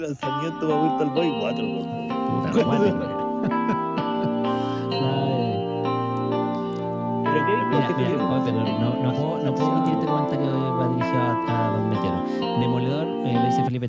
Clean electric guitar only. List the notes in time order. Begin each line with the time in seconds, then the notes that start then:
0.23 D4
0.70 C4
1.17 A#3
2.10 C4
2.57 D4
3.51 E4
3.98 D4
4.45 C4
4.92 A#3
5.85 C4
6.32 D4
7.26 E4
7.73 D4
8.20 C4
8.67 A3
9.60 C4
10.07 D4
11.01 E4
11.48 D4
11.95 C4
12.42 A#3
13.35 C4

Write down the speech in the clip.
lanzamiento para Virtual Boy, Waterworld, weón. Puta, Waterworld. La, eh, Pero qué Mira, Mira, ¿qué mira, pero no, no puedo, no puedo omitir este comentario que va dirigido a, a Don Meteoro. Demoledor, eh, lo dice Felipe